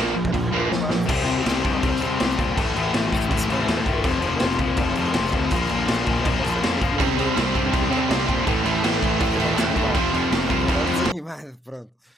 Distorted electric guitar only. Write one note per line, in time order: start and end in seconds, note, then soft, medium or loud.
0.00 0.14 A#2 loud
0.00 0.13 F3 loud
0.00 0.15 A#3 loud
0.14 0.32 A#2 medium
0.14 0.32 F3 medium
0.33 0.50 A#2 medium
0.33 0.50 F3 medium
0.51 0.68 A#2 medium
0.51 0.68 F3 loud
0.51 0.70 A#3 loud
0.69 0.87 A#2 medium
0.69 0.87 F3 medium
0.89 1.05 A#2 medium
0.89 1.07 F3 medium
1.06 1.23 C3 medium
1.06 1.24 G3 loud
1.06 1.25 C4 loud
1.24 1.42 C3 medium
1.24 1.43 G3 medium
1.24 1.45 C4 loud
1.44 1.62 C3 loud
1.44 1.62 G3 medium
1.44 1.64 C4 loud
1.63 1.80 C3 medium
1.63 1.81 G3 loud
1.63 1.82 C4 loud
1.81 2.00 C3 medium
1.81 2.00 G3 loud
1.81 2.02 C4 medium
2.01 2.18 C3 medium
2.01 2.19 G3 loud
2.01 2.20 C4 loud
2.19 2.36 C3 loud
2.19 2.37 G3 loud
2.19 2.38 C4 loud
2.37 2.55 C3 medium
2.37 2.56 G3 medium
2.37 2.57 C4 loud
2.56 2.74 A2 medium
2.56 2.74 E3 loud
2.56 2.76 A3 loud
2.75 2.92 A2 medium
2.75 2.93 E3 medium
2.75 2.94 A3 loud
2.94 3.10 A2 medium
2.94 3.11 E3 medium
2.94 3.12 A3 loud
3.11 3.29 A2 loud
3.11 3.29 E3 loud
3.11 3.30 A3 loud
3.30 3.48 A2 medium
3.30 3.48 E3 loud
3.30 3.49 A3 loud
3.49 3.64 A2 medium
3.49 3.65 E3 medium
3.49 3.66 A3 loud
3.65 3.84 A2 loud
3.65 3.85 E3 loud
3.65 3.85 A3 loud
3.85 4.03 A2 medium
3.85 4.03 E3 loud
3.85 4.03 A3 medium
4.03 4.19 F2 loud
4.03 4.20 C3 loud
4.03 4.21 F3 loud
4.20 4.37 F2 medium
4.20 4.37 C3 medium
4.20 4.39 F3 medium
4.38 4.57 F2 medium
4.38 4.58 C3 medium
4.38 4.59 F3 loud
4.58 4.76 F2 loud
4.58 4.76 C3 loud
4.58 4.76 F3 loud
4.77 4.95 F2 medium
4.77 4.95 C3 loud
4.77 4.96 F3 loud
4.96 5.12 F2 medium
4.96 5.13 C3 loud
4.96 5.14 F3 loud
5.13 5.32 F2 loud
5.13 5.32 C3 loud
5.13 5.34 F3 loud
5.33 5.51 F2 medium
5.33 5.51 C3 medium
5.33 5.51 F3 loud
5.52 5.68 A#2 loud
5.52 5.69 F3 loud
5.52 5.69 A#3 loud
5.69 5.86 A#2 medium
5.69 5.87 F3 medium
5.69 5.87 A#3 loud
5.87 6.04 A#2 medium
5.87 6.05 F3 medium
5.87 6.05 A#3 loud
6.05 6.22 A#2 loud
6.05 6.23 F3 loud
6.05 6.24 A#3 loud
6.24 6.41 A#2 medium
6.24 6.42 F3 loud
6.24 6.42 A#3 loud
6.42 6.61 A#2 medium
6.42 6.61 F3 medium
6.42 6.62 A#3 loud
6.62 6.79 A#2 loud
6.62 6.81 F3 loud
6.62 6.81 A#3 loud
6.81 6.98 A#2 medium
6.81 6.99 F3 loud
6.81 6.99 A#3 loud
7.00 7.18 C3 loud
7.00 7.18 G3 loud
7.00 7.19 C4 loud
7.19 7.35 C3 medium
7.19 7.36 G3 medium
7.19 7.37 C4 loud
7.36 7.53 C3 medium
7.36 7.54 G3 medium
7.36 7.54 C4 medium
7.54 7.71 C3 loud
7.54 7.73 G3 loud
7.54 7.73 C4 loud
7.72 7.90 C3 medium
7.72 7.91 G3 medium
7.72 7.92 C4 loud
7.91 8.08 C3 medium
7.91 8.08 G3 medium
7.91 8.10 C4 loud
8.09 8.26 C3 loud
8.09 8.27 G3 loud
8.09 8.29 C4 loud
8.28 8.44 C3 medium
8.28 8.46 G3 medium
8.28 8.46 C4 loud
8.45 8.64 A2 loud
8.45 8.64 E3 loud
8.45 8.65 A3 loud
8.65 8.82 A2 medium
8.65 8.83 E3 loud
8.65 8.85 A3 medium
8.83 8.99 A2 medium
8.83 9.00 E3 loud
8.83 9.01 A3 loud
9.00 9.18 A2 loud
9.00 9.18 E3 loud
9.00 9.18 A3 loud
9.19 9.36 A2 loud
9.19 9.36 E3 medium
9.19 9.37 A3 medium
9.37 9.55 A2 medium
9.37 9.55 E3 medium
9.37 9.55 A3 loud
9.56 9.73 A2 loud
9.56 9.74 E3 loud
9.56 9.74 A3 loud
9.74 9.92 A2 medium
9.74 9.93 E3 medium
9.74 9.93 A3 medium
9.92 10.12 F2 loud
9.92 10.12 C3 loud
9.92 10.13 F3 loud
10.13 10.29 F2 medium
10.13 10.29 C3 medium
10.13 10.31 F3 loud
10.30 10.47 F2 medium
10.30 10.48 C3 medium
10.30 10.49 F3 loud
10.48 10.66 F2 loud
10.48 10.66 C3 loud
10.48 10.67 F3 loud
10.67 10.84 F2 medium
10.67 10.85 C3 loud
10.67 10.86 F3 loud
10.85 11.04 F2 medium
10.85 11.04 C3 loud
10.85 11.04 F3 loud
11.05 11.12 F2 loud
11.05 11.12 C3 loud
11.05 11.12 F3 loud